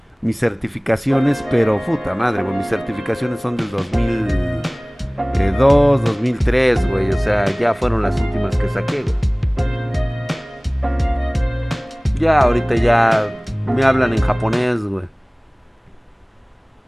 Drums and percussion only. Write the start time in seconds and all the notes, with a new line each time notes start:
3.59 snare
3.78 snare
3.94 kick, closed hi-hat
4.29 kick, closed hi-hat
4.64 snare, clap, closed hi-hat
4.99 closed hi-hat
5.35 kick, closed hi-hat
5.70 kick, closed hi-hat
6.06 snare, clap, closed hi-hat
6.26 closed hi-hat
6.40 kick, closed hi-hat
6.76 kick, closed hi-hat
7.12 kick, closed hi-hat
7.46 snare, clap, closed hi-hat
7.82 closed hi-hat
8.17 kick, closed hi-hat
8.52 kick, closed hi-hat
8.88 snare, clap, closed hi-hat
9.07 kick, closed hi-hat
9.23 kick, closed hi-hat
9.43 kick
9.59 kick, closed hi-hat
9.94 kick, closed hi-hat
10.29 snare, clap, closed hi-hat
10.64 closed hi-hat
11.00 kick, closed hi-hat
11.35 kick, closed hi-hat
11.71 snare, clap, closed hi-hat
11.91 closed hi-hat
12.05 kick, closed hi-hat
12.41 kick, closed hi-hat
12.77 kick, closed hi-hat
13.11 snare, clap, closed hi-hat
13.47 closed hi-hat
13.82 closed hi-hat
14.17 kick, closed hi-hat
14.53 snare, clap, closed hi-hat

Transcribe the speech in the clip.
mis certificaciones, pero puta madre, güey, mis certificaciones son del 2002, 2003, güey, o sea, ya fueron las últimas que saqué, güey. Ya ahorita ya me hablan en japonés, güey.